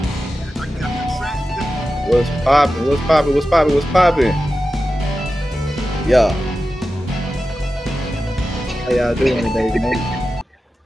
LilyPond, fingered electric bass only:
\new Staff \with { instrumentName = "Fingered electric bass" } { \clef bass \time 4/4 \key b \minor \tempo 4 = 115 b,,,8 b,,,8 b,,,4 b,,,8 fis,,8 b,,,8 b,,,8 | e,,8 e,,8 e,8 e,,8 e,,8 e,,8 e,,8 e,,8 | g,,8 g,,8 g,,4 g,,8 d,8 g,,8 g,,8 | fis,,8 fis,,8 fis,8 fis,,8 fis,,8 fis,,8 fis,,8 a,,8 |
b,,,8 b,,,8 b,,,4 b,,,8 fis,,8 b,,,8 fis,,8 | }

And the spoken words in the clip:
Fuck I got the track. What's popping? What's popping? What's popping? What's popping? Yeah. How y'all doing today, man?